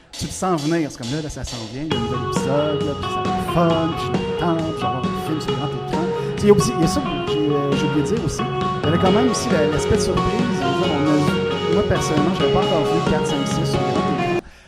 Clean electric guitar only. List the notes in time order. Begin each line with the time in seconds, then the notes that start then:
1.92 G#4
2.14 F#4
2.36 A#4
2.58 G#4
3.03 F#4
3.26 F#4
3.48 F4
3.71 G#4
3.92 F#4
4.15 A#4
4.37 G#4
4.82 F#4
5.04 F#4
5.27 G#4
5.49 G#4
5.71 F#4
5.93 A#4
6.16 G#4
6.60 F#4
6.84 F#4
7.06 F4
7.28 G#4
7.50 F#4
7.72 A#4
7.95 G#4
8.39 F#4
8.62 F#4
8.84 G#4
9.06 G#4
9.28 F#4
9.50 A#4
9.72 G#4
10.17 F#4
10.39 F#4
10.62 F4
10.84 G#4
11.06 F#4
11.29 A#4
11.51 G#4
11.95 F#4
12.18 F#4
12.40 G#4
12.62 G#4
12.84 F#4
13.06 A#4
13.29 G#4
13.74 F#4
13.96 F#4
14.18 F4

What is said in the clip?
tu le sens venir. C'est comme là, là, ça s'en vient. Il y a le nouvel épisode, puis ça va être le fun, puis je l'attends, puis je vais voir un film sur grand écran. Il y a ça, j'ai euh, j'ai oublié de dire aussi. Il y avait quand même aussi la- l'aspect de surprise. Je veux dire, on a vu. Moi, personnellement, je n'avais pas encore vu 4, 5, 6 sur grand écran.